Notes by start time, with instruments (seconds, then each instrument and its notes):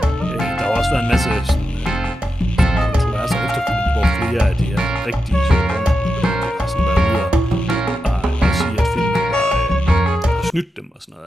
0.02 upright bass F1, trumpet A4, bombo low, bombo rim, cowbell, high conga, long guiro
0.22 trumpet D#5, high conga
0.38 clean electric guitar C4 F4 A4, trumpet F5, bombo rim, high conga, short guiro
0.57 trumpet F5, bombo rim, short guiro
0.75 upright bass F1, bombo rim, cowbell, high conga, long guiro
0.94 upright bass A1
1.12 upright bass C2, clean electric guitar C4 F4 A4, bombo low, bombo rim, high conga, low timbale, short guiro
1.31 bombo rim, short guiro
1.49 upright bass F1, bombo low, bombo rim, cowbell, high conga, long guiro
1.86 clean electric guitar C4 F4 A4, bombo rim, high conga, short guiro
2.04 bombo rim, short guiro
2.22 upright bass F1, bombo rim, cowbell, high conga, long guiro
2.40 upright bass A1, high conga
2.58 upright bass A1, clean electric guitar C4 F4 A4, bombo low, bombo rim, high conga, low conga, low timbale, short guiro
2.76 trumpet D#5, bombo rim, short guiro
2.94 upright bass A#1, trumpet G#4, bombo low, bombo rim, cowbell, high conga, long guiro
3.13 trumpet D#5
3.31 clean electric guitar C#4 F4 A#4, trumpet F5, bombo rim, high conga, short guiro
3.49 trumpet F5, bombo rim, short guiro
3.67 upright bass A#1, bombo rim, cowbell, high conga, long guiro
3.86 upright bass C#2
4.03 upright bass F2, clean electric guitar C#4 F4 A#4, bombo low, bombo rim, high conga, short guiro
4.22 bombo rim, short guiro
4.40 upright bass A#1, bombo low, bombo rim, cowbell, high conga, long guiro
4.59 high conga, low conga
4.77 clean electric guitar C#4 F4 A#4, bombo rim, high conga, short guiro
4.96 bombo rim, short guiro
5.12 upright bass A#1, bombo rim, cowbell, high conga, long guiro
5.31 upright bass C#2, trumpet C#5, high conga
5.50 upright bass F2, clean electric guitar C#4 F4 A#4, trumpet A#4, bombo low, bombo rim, high conga, low conga, low timbale, short guiro
5.69 trumpet C#5, bombo rim, short guiro
5.86 upright bass A#1, bombo low, bombo rim, cowbell, high conga, long guiro
6.05 high conga
6.23 clean electric guitar C#4 F4 C5, trumpet A#4, bombo rim, high conga, short guiro
6.42 bombo rim, short guiro
6.59 upright bass A#1, trumpet C#5, bombo rim, cowbell, high conga, long guiro
6.78 upright bass C#2, high conga
6.96 upright bass F2, clean electric guitar C#4 F4 A#4, bombo low, bombo rim, high conga, low timbale, short guiro
7.15 bombo rim, short guiro
7.33 upright bass A#1, bombo low, bombo rim, cowbell, high conga, high timbale, long guiro
7.51 high conga, low conga, high timbale
7.69 clean electric guitar C#4 F4 A#4, bombo rim, high conga, high timbale, short guiro
7.87 bombo rim, low timbale, short guiro
8.05 upright bass A#1, bombo rim, cowbell, high conga, long guiro
8.24 upright bass C#2, low timbale
8.41 upright bass F2, clean electric guitar C#4 F4 A#4, bombo low, bombo rim, high conga, low conga, low timbale, short guiro
8.60 bombo rim, low timbale, short guiro
8.78 upright bass A#1, trumpet A#4, bombo low, bombo rim, cowbell, high conga, long guiro
8.97 trumpet A#4, high conga
9.15 clean electric guitar C#4 F4 A#4, bombo rim, high conga, short guiro
9.33 trumpet C#5, bombo rim, short guiro
9.51 upright bass A#1, bombo rim, cowbell, high conga, long guiro
9.69 upright bass C#2, trumpet C#5, high conga
9.87 upright bass F2, clean electric guitar C#4 F4 C#5, trumpet A#4, bombo low, bombo rim, high conga, low timbale, short guiro
10.06 trumpet G#4, bombo rim, short guiro
10.24 upright bass A#1, trumpet A#4, bombo low, bombo rim, cowbell, high conga, long guiro
10.43 trumpet A#4, high conga